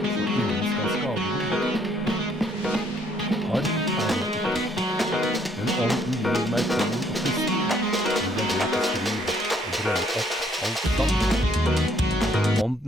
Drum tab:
CC |--------------------------------|--------------------------------|--------------------------------|--------------------------------|
RD |x---x---x---x---x---x---x---x---|x---x---x-x---x-x---x---x---x---|x---x---x---x---x---x---x---x---|x---x---x---x---x-x-x---x---x---|
HH |--------------------------------|--------------------------------|--------------------------------|--------------------------------|
CP |--------------------------------|--------------------------------|--------x---------------x-------|--------x---------------x-------|
SD |------o-----------------------o-|----o-----o-----o---------o---o-|------o-o---------------o-----o-|----o---o-----------o-o-o-o---o-|
BD |--------------------------------|--------------------------------|o---------o---------o-----------|o---------o-----o---------------|

CC |--------------------------------|--------------------------------|x-------------------------------|
RD |x---x---x---xxxxx---x-x-x-x-x-x-|x---xxxxx---x---xxxxx-----------|x---x---x---x---x---x---x---x---|
HH |--------------------------------|--------------------------------|x-x-x-x-x---x-x-x-x-x-x-x-x-x-x-|
CP |--------x---------------x-------|--------x-----------------------|--------x---------------x-------|
SD |o-----------o---o-----o-----o---|o---o---o---o---o-o-o-o-o-o-o-o-|------o-o---------------o-----o-|
BD |--------------------------------|--------------------------------|o---------o---------o-----------|